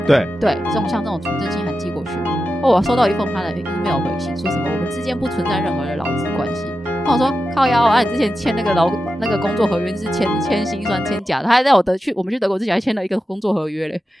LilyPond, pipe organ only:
\new Staff \with { instrumentName = "Pipe organ" } { \clef bass \time 4/4 \key f \dorian \tempo 4 = 150 r4 f8 ees8 r4 c8 aes8 | r4 f8 ees8 r4 c8 aes8 | r4 f8 ees8 r4 c8 aes8 | r4 f8 ees8 r4 c8 aes8 |
r4 f8 ees8 r4 c8 aes8 | r4 f8 ees8 r4 c8 aes8 | r4 f8 ees8 f8 r8 c8 aes8 | }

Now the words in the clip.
对对，这种像这种存证信函寄过去嘛。哦，我收到一封他的 email 回信，说什么我们之间不存在任何的劳资关系。我说靠腰啊，你之前签那个劳那个工作合约是签 签辛酸签假的，他还在我德去我们去德国之前还签了一个工作合约嘞，